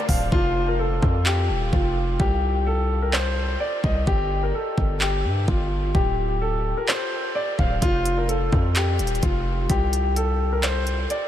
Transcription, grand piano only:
0.09 F5
0.32 F4
0.68 A#4
0.79 A4
1.26 G4
1.73 F4
2.20 G4
2.67 A4
3.02 A#4
3.13 C5
3.60 D5
3.84 D#5
4.07 G4
4.43 A#4
4.54 A4
5.01 G4
5.48 F4
5.95 G4
6.41 A4
6.77 A#4
6.88 C5
7.35 D5
7.59 F5
7.82 F4
8.18 A#4
8.29 A4
8.76 G4
9.23 F4
9.70 G4
10.16 A4
10.52 A#4
10.63 C5
11.10 D5

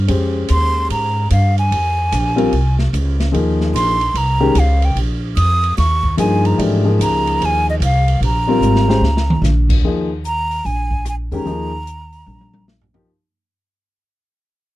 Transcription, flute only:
0.51 C6
0.92 A#5
1.32 F5
1.59 G#5
3.75 C6
4.17 A#5
4.59 F5
4.85 G5
5.37 D#6
5.78 C#6
6.19 G#5
6.46 A#5
7.03 A#5
7.45 G#5
7.70 D#5
7.84 F5
8.25 A#5
10.26 A#5
10.66 G#5
11.09 G#5
11.35 A#5

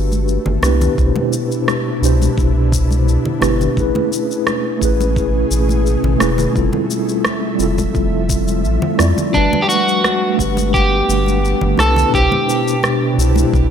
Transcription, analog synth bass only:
Already playing: G1
0.46 G1
0.62 C2
0.98 C2
2.02 C2
2.38 C2
3.42 G1
3.77 A1
4.82 A1
5.51 A1
6.03 A1
6.20 E1
6.56 F1
7.59 F1
7.95 F1
8.65 A1
8.99 F2
9.34 G1
10.39 G1
11.09 G1
11.62 G1
11.78 C2
12.14 C2
13.18 C2
13.53 C2

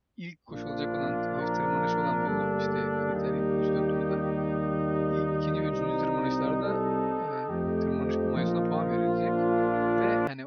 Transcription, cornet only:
0.51 F4
1.40 A#4
2.27 A4
3.14 G4
5.73 D#4
6.63 A4
7.49 G4
8.36 F4

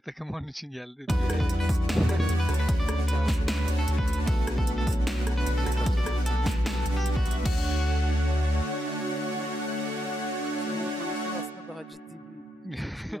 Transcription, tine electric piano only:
1.08 G3 D4 E4 B4 F#5
1.67 G3 D4 E4 F#5
1.71 C#6
2.67 A3 C#4 D4 F#4 C#5
3.26 A3 D4 F#4 C#5
4.26 A3 B3 D4 F#4 B4
4.85 A3 B3 D4 F#4
4.89 C#5
5.85 G3 B3 D4 F#4 B4
6.44 G3 B3 D4 F#4 B4
7.42 A3 D4
7.47 F#4 C#5

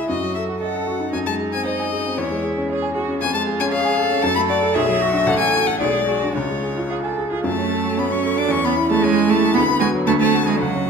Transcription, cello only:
0.08 F#4
0.61 A4
1.12 D#4
2.17 E4
2.70 G#4
2.94 F#4
3.20 F4
3.72 G#4
3.97 A4
4.75 G#4
5.01 F#4
5.27 A4
5.80 G#4
6.07 F#4
6.34 F4
6.89 G#4
7.02 A4
7.31 G#4
7.45 A3
7.98 B3
8.11 C#4
8.38 D4
8.51 C#4
8.66 B3
8.90 A3
9.02 G#3
9.30 A3
9.54 B3
9.79 G#3
10.06 A3
10.19 A3
10.46 G#3
10.58 F#3

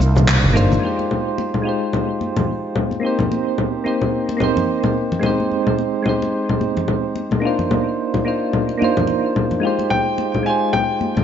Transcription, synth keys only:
Already playing: A#3 D4 D#4 F4 C5
0.53 A#3 D4 D#4 F4 C5
0.80 G#3 D#4 F4
0.85 G4 C5
1.62 G#3 D#4 F4
1.67 G4 C5
3.00 A#3 C4 D#4
3.05 G4 C5
3.84 A#3 C4 D#4 G4 C5
4.37 A#3 C4 D#4
4.42 G4 C5
5.19 G#3 C4 D#4
5.25 G4 C5
6.02 G#3 C4 D#4
6.08 G4 C5
7.40 A#3 D4 D#4
7.45 F4 C5
8.25 A#3 D4 D#4 F4 C5
8.78 A#3 D4 D#4
8.82 F4 C5
9.60 G#3 D#4 F4
9.65 G4 C5
10.43 G#3 D#4 F4
10.48 G4 C5

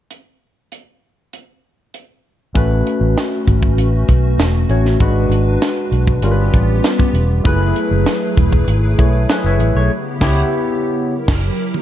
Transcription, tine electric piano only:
2.54 A3 C#4 F#4 B4
4.69 A3 C#4 F#4 C#5
5.00 G#3 D4 F#4 B4
6.23 G3 C#4 F4 A#4
6.31 B4
7.44 A3 E4 G#4 B4
8.98 A3 E4 G#4 C#5
9.29 G#4 B4
9.46 C#5 E5
9.76 A4 C#5
10.21 B3 E4 G4 C#5

